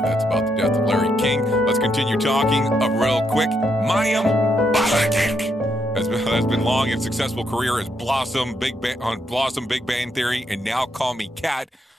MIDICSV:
0, 0, Header, 1, 2, 480
1, 0, Start_track
1, 0, Key_signature, 3, "major"
1, 0, Tempo, 593472
1, 516, Time_signature, 6, 3, 24, 8
1, 2436, Tempo, 632911
1, 3876, Tempo, 689655
1, 4356, Tempo, 719424
1, 8272, End_track
2, 0, Start_track
2, 0, Title_t, "Grand piano"
2, 0, Program_c, 0, 0
2, 0, Note_on_c, 0, 61, 35
2, 28, Note_on_c, 0, 76, 63
2, 31, Note_on_c, 0, 45, 40
2, 267, Note_off_c, 0, 45, 0
2, 270, Note_on_c, 0, 73, 57
2, 272, Note_off_c, 0, 76, 0
2, 273, Note_on_c, 0, 57, 39
2, 482, Note_off_c, 0, 61, 0
2, 505, Note_on_c, 0, 74, 62
2, 507, Note_off_c, 0, 57, 0
2, 509, Note_on_c, 0, 59, 36
2, 510, Note_on_c, 0, 45, 46
2, 512, Note_on_c, 0, 56, 35
2, 513, Note_off_c, 0, 73, 0
2, 725, Note_off_c, 0, 74, 0
2, 745, Note_off_c, 0, 45, 0
2, 747, Note_on_c, 0, 69, 67
2, 751, Note_on_c, 0, 57, 41
2, 982, Note_on_c, 0, 71, 54
2, 985, Note_off_c, 0, 57, 0
2, 988, Note_on_c, 0, 45, 40
2, 990, Note_off_c, 0, 69, 0
2, 1219, Note_off_c, 0, 71, 0
2, 1223, Note_off_c, 0, 45, 0
2, 1231, Note_on_c, 0, 71, 62
2, 1235, Note_on_c, 0, 57, 39
2, 1448, Note_off_c, 0, 71, 0
2, 1467, Note_off_c, 0, 57, 0
2, 1473, Note_on_c, 0, 69, 55
2, 1474, Note_on_c, 0, 45, 45
2, 1706, Note_off_c, 0, 45, 0
2, 1712, Note_off_c, 0, 69, 0
2, 1724, Note_on_c, 0, 68, 54
2, 1727, Note_on_c, 0, 57, 42
2, 1917, Note_off_c, 0, 59, 0
2, 1918, Note_off_c, 0, 56, 0
2, 1935, Note_off_c, 0, 68, 0
2, 1948, Note_off_c, 0, 57, 0
2, 1955, Note_on_c, 0, 69, 71
2, 1961, Note_on_c, 0, 57, 33
2, 1961, Note_on_c, 0, 61, 36
2, 1962, Note_on_c, 0, 45, 52
2, 2099, Note_off_c, 0, 69, 0
2, 2187, Note_off_c, 0, 57, 0
2, 2191, Note_off_c, 0, 45, 0
2, 2195, Note_on_c, 0, 73, 64
2, 2200, Note_on_c, 0, 57, 42
2, 2432, Note_off_c, 0, 57, 0
2, 2437, Note_off_c, 0, 73, 0
2, 2439, Note_on_c, 0, 76, 70
2, 2441, Note_on_c, 0, 45, 39
2, 2576, Note_off_c, 0, 76, 0
2, 2662, Note_off_c, 0, 45, 0
2, 2670, Note_on_c, 0, 78, 65
2, 2673, Note_on_c, 0, 57, 42
2, 2897, Note_off_c, 0, 57, 0
2, 2902, Note_off_c, 0, 78, 0
2, 2902, Note_on_c, 0, 76, 63
2, 2907, Note_on_c, 0, 45, 44
2, 3115, Note_off_c, 0, 76, 0
2, 3134, Note_off_c, 0, 45, 0
2, 3142, Note_on_c, 0, 74, 61
2, 3146, Note_on_c, 0, 57, 43
2, 3353, Note_off_c, 0, 61, 0
2, 3373, Note_on_c, 0, 76, 71
2, 3376, Note_off_c, 0, 57, 0
2, 3379, Note_on_c, 0, 62, 38
2, 3380, Note_on_c, 0, 45, 49
2, 3381, Note_off_c, 0, 74, 0
2, 3381, Note_on_c, 0, 56, 36
2, 3617, Note_off_c, 0, 45, 0
2, 3621, Note_off_c, 0, 76, 0
2, 3626, Note_on_c, 0, 71, 62
2, 3632, Note_on_c, 0, 57, 38
2, 3776, Note_off_c, 0, 71, 0
2, 3872, Note_off_c, 0, 57, 0
2, 3881, Note_on_c, 0, 74, 67
2, 3884, Note_on_c, 0, 45, 41
2, 4101, Note_off_c, 0, 74, 0
2, 4110, Note_off_c, 0, 45, 0
2, 4112, Note_on_c, 0, 74, 58
2, 4114, Note_on_c, 0, 57, 34
2, 4349, Note_off_c, 0, 57, 0
2, 4355, Note_off_c, 0, 74, 0
2, 4357, Note_on_c, 0, 73, 51
2, 4360, Note_on_c, 0, 45, 33
2, 4590, Note_off_c, 0, 45, 0
2, 4595, Note_off_c, 0, 73, 0
2, 4598, Note_on_c, 0, 71, 44
2, 4601, Note_on_c, 0, 57, 31
2, 4808, Note_off_c, 0, 62, 0
2, 4809, Note_off_c, 0, 56, 0
2, 4822, Note_off_c, 0, 57, 0
2, 4827, Note_on_c, 0, 33, 35
2, 4830, Note_on_c, 0, 40, 30
2, 4831, Note_on_c, 0, 52, 29
2, 4832, Note_on_c, 0, 57, 27
2, 4834, Note_on_c, 0, 69, 41
2, 4836, Note_off_c, 0, 71, 0
2, 4836, Note_on_c, 0, 61, 30
2, 4837, Note_on_c, 0, 64, 29
2, 4958, Control_c, 0, 64, 127
2, 7771, Note_off_c, 0, 33, 0
2, 7775, Note_off_c, 0, 40, 0
2, 7776, Note_off_c, 0, 52, 0
2, 7777, Note_off_c, 0, 57, 0
2, 7778, Note_off_c, 0, 69, 0
2, 7781, Note_off_c, 0, 61, 0
2, 7782, Note_off_c, 0, 64, 0
2, 8272, End_track
0, 0, End_of_file